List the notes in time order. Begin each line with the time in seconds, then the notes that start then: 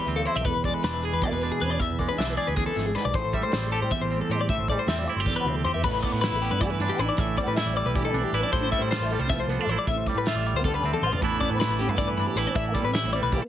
Already playing: E2 G3 G4 B4
0.07 D2 C4, closed hi-hat
0.16 A4
0.26 E4 C5, closed hi-hat
0.36 B1 G4 E5
0.44 E1 E2 B4, kick, closed hi-hat
0.54 E1
0.64 G#3 D5, kick, closed hi-hat
0.74 B4
0.83 E1 D4 B4, snare, closed hi-hat
1.03 G#4, closed hi-hat
1.13 E2 B4
1.22 B2 D5, kick, closed hi-hat
1.31 E1 B4
1.41 D4, closed hi-hat
1.52 G#4
1.61 E2 G#4 B4, closed hi-hat
1.70 D5
1.80 E2 E5, kick, closed hi-hat
1.90 E1
1.99 G#3 D5, kick, closed hi-hat
2.09 B4
2.18 B1 D4 E5, snare, closed hi-hat
2.37 G#4 D5, closed hi-hat
2.47 D2 B4
2.56 E2 G#4, kick, closed hi-hat
2.66 A4
2.76 G#1 F2, snare, closed hi-hat
2.86 G#4
2.95 G#2 B4, snare, closed hi-hat
3.05 B1 D5
3.14 A1 A2 C5, kick, closed hi-hat
3.24 A1
3.33 G3 E5, kick, closed hi-hat
3.43 C5
3.52 A1 C4 C5, snare, closed hi-hat
3.72 G4 A4, closed hi-hat
3.81 A2 C5
3.91 E2 E5, kick, closed hi-hat
4.01 A1 C5
4.10 C4, closed hi-hat
4.21 A4
4.29 A2 G4 C5, closed hi-hat
4.41 D5
4.48 A2 E5, kick, closed hi-hat
4.57 A1
4.68 G3 D5, kick, closed hi-hat
4.79 C5
4.87 E2 C4 E5, snare, closed hi-hat
5.06 E4 D5, closed hi-hat
5.16 G1 G4 C5
5.26 E2 A4, kick, snare
5.36 B4
5.44 D2 C4, mid tom
5.56 A4
5.64 G4 C5, floor tom
5.74 E2 E5
5.83 A1 A2 B4, kick, crash
6.03 B3 D5, kick, closed hi-hat
6.12 A2 B4
6.21 E4 B4, snare, closed hi-hat
6.31 A1
6.42 B3 G4, closed hi-hat
6.51 G2 B4
6.61 E3 D5, kick, closed hi-hat
6.70 B4
6.80 G2 D4, closed hi-hat
6.89 G4
6.98 A1 E4 B4, closed hi-hat
7.09 D5
7.17 A1 A2 E5, kick, closed hi-hat
7.37 G3 D5, kick, closed hi-hat
7.47 A2 B4
7.56 E4 E5, snare, closed hi-hat
7.66 A1
7.76 G3 D5, closed hi-hat
7.85 B1 B4
7.95 E3 G4, kick, closed hi-hat
8.05 A4
8.13 B1 D4, closed hi-hat
8.24 G4
8.32 A1 E4 B4, closed hi-hat
8.43 D5
8.52 A1 A2 C5, kick, closed hi-hat
8.72 G3 E5, kick, closed hi-hat
8.80 A2 C5
8.91 F4 C5, snare, closed hi-hat
9.00 A1
9.11 G3 A4, closed hi-hat
9.19 C2 C5
9.29 F3 E5, kick, snare, closed hi-hat
9.40 C5
9.47 C2 B3, closed hi-hat
9.59 D4 A4
9.67 A1 C5, closed hi-hat
9.72 E4
9.79 D5
9.87 A1 A2 E5, kick, closed hi-hat
10.06 G3 D5, kick, closed hi-hat
10.15 A2 B4
10.26 F4 E5, snare, closed hi-hat
10.35 A1
10.45 G3 D5, closed hi-hat
10.53 D2 C5
10.64 D3 A4, kick, closed hi-hat
10.74 B4
10.83 D2 C4, closed hi-hat
10.94 A4, high tom
11.02 A1 F4 C5
11.12 D5, floor tom
11.21 A1 A2 E3 B3 D4 E4 B4, kick, closed hi-hat
11.40 B3 D5, kick, closed hi-hat
11.50 A2 B4
11.60 E4 B4, snare, closed hi-hat
11.69 A1
11.79 B3 G4, closed hi-hat
11.88 G2 B4
11.98 E3 D5, kick, closed hi-hat
12.07 B4
12.16 G2 D4, closed hi-hat
12.27 G4
12.36 A1 E4 B4, snare, closed hi-hat
12.47 D5
12.54 A1 A2 E5, kick, closed hi-hat
12.74 G3 D5, kick, closed hi-hat
12.84 A2 B4
12.94 E4 E5, snare, closed hi-hat
13.03 A1
13.13 G3 D5, closed hi-hat
13.22 B1 B4
13.32 E3 G4, kick, closed hi-hat